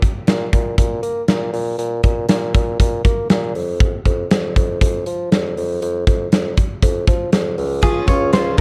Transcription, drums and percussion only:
0.02 kick medium
0.02 closed hi-hat medium
0.27 snare loud
0.27 closed hi-hat medium
0.53 kick medium
0.53 closed hi-hat medium
0.78 kick medium
0.78 closed hi-hat loud
1.03 closed hi-hat medium
1.28 snare loud
1.28 closed hi-hat medium
1.54 open hi-hat medium
1.79 closed hi-hat medium
2.03 kick medium
2.03 closed hi-hat medium
2.29 snare loud
2.29 closed hi-hat medium
2.54 kick medium
2.54 closed hi-hat medium
2.80 kick medium
2.80 closed hi-hat loud
3.05 kick medium
3.05 closed hi-hat medium
3.30 snare loud
3.30 closed hi-hat medium
3.55 open hi-hat medium
3.80 kick loud
3.80 closed hi-hat medium
4.05 kick medium
4.05 closed hi-hat medium
4.31 snare loud
4.31 closed hi-hat medium
4.56 kick medium
4.56 closed hi-hat medium
4.81 kick medium
4.81 closed hi-hat loud
5.06 closed hi-hat medium
5.32 snare loud
5.32 closed hi-hat medium
5.57 open hi-hat medium
5.82 closed hi-hat medium
6.07 kick medium
6.07 closed hi-hat medium
6.32 snare loud
6.32 closed hi-hat medium
6.57 kick medium
6.57 closed hi-hat medium
6.82 kick medium
6.82 closed hi-hat loud
7.07 kick medium
7.07 closed hi-hat medium
7.33 snare loud
7.33 closed hi-hat medium
7.58 open hi-hat medium
7.83 kick loud
7.83 closed hi-hat medium
8.08 kick medium
8.08 closed hi-hat medium
8.33 snare loud
8.33 closed hi-hat medium

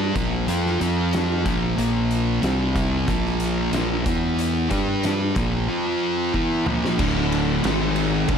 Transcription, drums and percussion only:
0.16 kick loud
0.16 closed hi-hat medium
0.48 closed hi-hat medium
0.66 snare soft
0.81 closed hi-hat medium
1.13 snare loud
1.13 closed hi-hat medium
1.46 kick loud
1.46 closed hi-hat medium
1.78 closed hi-hat medium
2.11 closed hi-hat medium
2.43 snare loud
2.43 closed hi-hat medium
2.76 kick medium
2.76 closed hi-hat medium
3.08 kick loud
3.08 closed hi-hat medium
3.26 snare soft
3.40 closed hi-hat medium
3.73 snare loud
3.73 closed hi-hat medium
4.06 kick loud
4.06 closed hi-hat medium
4.39 closed hi-hat medium
4.71 kick medium
4.71 closed hi-hat medium
5.03 snare loud
5.03 closed hi-hat medium
5.36 kick loud
5.36 closed hi-hat medium
6.34 kick medium
6.66 mid tom medium
6.85 snare medium
6.99 kick loud
6.99 crash loud
7.32 ride medium
7.64 snare loud
7.64 ride loud
7.96 ride medium
8.28 kick loud
8.28 ride loud

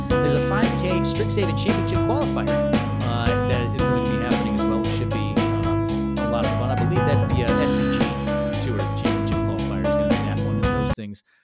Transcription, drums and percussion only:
0.10 kick medium
0.10 closed hi-hat medium
0.37 closed hi-hat soft
0.62 snare loud
0.62 closed hi-hat medium
0.89 closed hi-hat medium
1.15 closed hi-hat medium
1.41 closed hi-hat medium
1.68 snare medium
1.68 closed hi-hat medium
1.94 kick medium
1.94 closed hi-hat medium
2.21 closed hi-hat medium
2.47 snare soft
2.47 closed hi-hat medium
2.73 snare loud
2.73 closed hi-hat medium
3.00 snare soft
3.00 closed hi-hat medium
3.26 kick loud
3.26 snare soft
3.26 closed hi-hat medium
3.52 kick medium
3.52 closed hi-hat medium
3.79 kick medium
3.79 closed hi-hat medium
4.05 closed hi-hat medium
4.31 snare loud
4.31 closed hi-hat medium
4.58 closed hi-hat soft
4.84 snare soft
4.84 closed hi-hat medium
5.11 closed hi-hat medium
5.37 snare medium
5.37 closed hi-hat medium
5.63 kick medium
5.63 closed hi-hat medium
5.89 closed hi-hat medium
6.17 closed hi-hat medium
6.42 snare medium
6.77 high tom medium
6.96 mid tom medium
7.12 mid tom medium
7.30 floor tom medium
7.48 kick medium
7.48 crash medium
7.74 closed hi-hat medium
8.01 snare loud
8.01 closed hi-hat medium
8.27 snare soft
8.27 closed hi-hat soft
8.53 closed hi-hat medium
8.79 closed hi-hat medium
9.05 snare medium
9.05 closed hi-hat medium
9.32 kick medium
9.32 closed hi-hat medium
9.59 closed hi-hat medium
9.85 closed hi-hat medium
10.11 snare loud
10.11 closed hi-hat medium
10.37 closed hi-hat medium
10.63 kick medium
10.63 closed hi-hat medium
10.90 kick medium
10.90 closed hi-hat medium

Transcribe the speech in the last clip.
There's a 5K Strixhaven Championship qualifier uh, that is going to be happening as well, which should be uh, a lot of fun. I believe that's the uh, SCG tour. The championship qualifier is going to be that one, and those things.